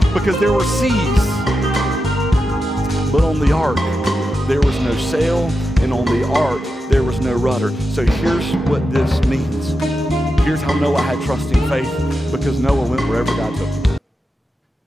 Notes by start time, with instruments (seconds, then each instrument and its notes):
Already playing: clean electric guitar D#3
0.01 fingered electric bass G#1, clean electric guitar G#3 C4 G4 G#4 A#4, tonewheel organ G#3 C4 D#4 G4 A#4, analog synth pad G#3 G5 A#5 C6, kick, closed hi-hat, shaker
0.19 synth bell F6, shaker
0.31 clean electric guitar C5, closed hi-hat, shaker
0.46 fingered electric bass G#1, synth bell D#6, shaker
0.60 fingered electric bass A#1, clap, closed hi-hat, shaker
0.76 shaker
0.89 fingered electric bass G#1, clean electric guitar A#4, synth bell D#6, closed hi-hat, shaker
1.04 clean electric guitar G#4, shaker
1.16 fingered electric bass G#2, clean electric guitar G#3 C4 A#4, synth bell F6, kick, closed hi-hat, shaker
1.33 shaker
1.45 fingered electric bass C2, tonewheel organ G#3 C4 D#4 G4 A#4, cross-stick, closed hi-hat, shaker
1.62 clean electric guitar G4, synth bell D#6, shaker
1.74 cross-stick, clap, closed hi-hat, shaker
1.91 shaker
2.04 fingered electric bass G1, clean electric guitar A#4, closed hi-hat, shaker
2.19 shaker
2.31 fingered electric bass G#1, tonewheel organ G#3 C4 D#4 A#4 G5, clean electric guitar G#3 C4 G#4 A#4, kick, closed hi-hat, shaker
2.49 synth bell F6, shaker
2.61 closed hi-hat, shaker
2.77 fingered electric bass G#1, synth bell D#6, shaker
2.90 fingered electric bass G1, clap, closed hi-hat, shaker
3.06 shaker
3.18 fingered electric bass G#1, synth bell D#6, kick, closed hi-hat, shaker
3.34 shaker
3.47 fingered electric bass D#2, clean electric guitar G#3 C4 G4 A#4, synth bell C6, kick, closed hi-hat, shaker
3.63 shaker
3.75 fingered electric bass F2, tonewheel organ G#3 C4 D#4 G4 C5, clean electric guitar G4 A#4, synth bell A#5, cross-stick, closed hi-hat, shaker
3.79 clean electric guitar C4
3.92 shaker
4.04 fingered electric bass G2, synth bell C6, cross-stick, clap, closed hi-hat, shaker
4.22 shaker
4.33 fingered electric bass G1, synth bell D#6, closed hi-hat, shaker
4.50 shaker
4.62 fingered electric bass G#1, tonewheel organ G#3 B3 G4 A#4, clean electric guitar G#3 C4, kick, crash
4.66 tonewheel organ C4, clean electric guitar G4 A#4
4.79 shaker
4.92 closed hi-hat, shaker
5.07 shaker
5.20 fingered electric bass A#1, closed hi-hat, shaker
5.36 shaker
5.48 fingered electric bass G#1, closed hi-hat, shaker
5.64 shaker
5.76 fingered electric bass G1, tonewheel organ G#3 C4 G4 A#4, clean electric guitar G#3 C4 G4 A#4, kick, closed hi-hat, shaker
5.93 shaker
6.06 fingered electric bass G1, cross-stick, closed hi-hat, shaker
6.22 shaker
6.34 cross-stick, closed hi-hat, shaker
6.50 shaker
6.64 clean electric guitar C4 G4 A#4, closed hi-hat, shaker
6.80 shaker
6.91 fingered electric bass G#1, tonewheel organ G#3 C4 G4 A4, clean electric guitar G#3 C4, kick, closed hi-hat, shaker
6.95 clean electric guitar G4 A#4
7.00 tonewheel organ A#4
7.09 shaker
7.22 closed hi-hat, shaker
7.37 fingered electric bass A#1, shaker
7.50 fingered electric bass G#2, closed hi-hat, shaker
7.66 shaker
7.79 fingered electric bass G#1, closed hi-hat, shaker
7.95 shaker
8.06 tonewheel organ G#3 C4 G4 A#4, clean electric guitar G#3 C4 G4 A#4, kick, snare
8.25 snare
8.53 high tom
8.65 fingered electric bass D#2, mid tom
8.95 fingered electric bass D2, clean electric guitar C4 G4 A#4, floor tom
9.11 floor tom
9.21 fingered electric bass D#2, clean electric guitar D#3 F3 C#4, tonewheel organ F3 C#4 D#4 G#4, kick, closed hi-hat, shaker
9.26 clean electric guitar D#4 G#4
9.40 shaker
9.50 tonewheel organ F3 C#4 D#4 G#4, closed hi-hat, shaker
9.68 fingered electric bass D#2, shaker
9.80 clean electric guitar D#4, clap, closed hi-hat, shaker
9.98 shaker
10.10 fingered electric bass D#2, clean electric guitar F4, closed hi-hat, shaker
10.27 shaker
10.38 clean electric guitar D#3 F3 C#4 D#4 G#4, fingered electric bass D#3, kick, closed hi-hat, shaker
10.42 clean electric guitar G#4
10.55 shaker
10.67 fingered electric bass F2, tonewheel organ F3 C#4 D#4 G#4, cross-stick, closed hi-hat, shaker
10.85 shaker
10.96 cross-stick, clap, closed hi-hat, shaker
11.13 shaker
11.26 fingered electric bass D2, closed hi-hat, shaker
11.42 shaker
11.53 fingered electric bass D#2, clean electric guitar D#3 F3 C#4 A#4, tonewheel organ F3 C#4 D#4 G#4, kick, closed hi-hat, shaker
11.57 clean electric guitar D#4 G#4
11.71 shaker
11.82 tonewheel organ F3 C#4 D#4 G#4, closed hi-hat, shaker
11.98 fingered electric bass D#2, shaker
12.11 clap, closed hi-hat, shaker
12.28 shaker
12.41 fingered electric bass C#2, closed hi-hat, shaker
12.57 shaker
12.69 fingered electric bass C#2, clean electric guitar D#3 F3 C#4 D#4 G#4, kick, closed hi-hat, shaker
12.85 shaker
12.97 fingered electric bass A#1, tonewheel organ F3 C#4 D#4 G#4, cross-stick, closed hi-hat, shaker
13.14 shaker
13.26 cross-stick, clap, closed hi-hat, shaker
13.43 shaker
13.56 fingered electric bass G1, clean electric guitar C#4 D#4 G#4, closed hi-hat, shaker
13.72 shaker
13.84 fingered electric bass G#1, tonewheel organ G#3 C4 G4 A#4, clean electric guitar G#3 C4 G4 A#4, kick, closed hi-hat, shaker